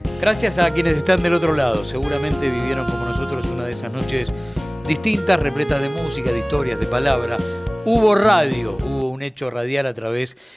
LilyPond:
<<
  \new Staff \with { instrumentName = "Alto saxophone" } { \time 4/4 \key f \phrygian \tempo 4 = 106 r4 bes'4 aes'4 r8 aes'8 | f'2. r4 | r4 bes'8 aes'4~ aes'16 bes'16 des''8 bes'8~ | bes'2~ bes'8 r4. | }
  \new Staff \with { instrumentName = "Grand piano" } { \time 4/4 \key f \phrygian <f aes c' f' aes'>8 <f aes c' f' aes'>8 <f aes c' f' aes'>8 <f aes c' f' aes'>8 <f aes c' f' bes'>8 <f aes c' f' aes'>8 <f aes c' f' bes'>8 <f aes c' f' aes'>8 | <f aes c' f' aes'>8 <f aes c' f' aes'>8 <f aes c' f' aes'>8 <f aes c' f' aes'>8 <f aes c' f' bes'>8 <f aes c' f' bes'>8 <f aes c' f' aes'>8 <f aes c' f' aes'>8 | <f bes des' f' bes'>8 <f bes des' f' bes'>8 <f bes des' f' bes'>8 <f bes des' f' bes'>8 <f bes des' f' aes'>8 <f bes des' f' bes'>8 <f bes des' f' bes'>8 <f bes des' f' bes'>8 | <f bes des' f' c''>8 <f bes des' f' aes'>8 <f bes des' f' des''>8 <f bes des' f' des''>8 <f bes des' f' aes'>8 <f bes des' f' bes'>8 <f bes des' f' bes'>8 <f aes des' f' aes'>8 | }
  \new Staff \with { instrumentName = "Fingered electric bass" } { \clef bass \time 4/4 \key f \phrygian f,,8 c,8 c,8 f,4 f,,8 aes,,8 fes,,8 | f,,8 c,8 c,8 f,4 aes,8 aes,,8 a,,8 | bes,,8 f,8 f,8 bes,4 bes,,8 des,8 a,,8 | bes,,8 f,8 f,8 bes,4 bes,8 bes,,8 des,8 | }
  \new DrumStaff \with { instrumentName = "Drums" } \drummode { \time 4/4 <cymc bd sn>8 cymr16 cymr16 <cymr sn>8 <bd cymr>8 <bd cymr sn>8 cymr8 <cymr sn>8 <bd cymr sn>8 | <bd cymr sn>8 cymr16 cymr16 <cymr sn>8 <bd cymr>8 <bd cymr sn>16 cymr16 cymr8 <cymr sn>8 <bd cymr>8 | <bd cymr sn>8 cymr8 <cymr sn>8 <bd cymr>8 <bd cymr sn>8 cymr8 <cymr sn>8 <bd cymr>8 | <bd cymr sn>8 <bd cymr>16 cymr16 <cymr sn>8 <bd cymr>8 <bd cymr sn>16 cymr16 cymr8 <cymr sn>8 <bd cymr sn>8 | }
>>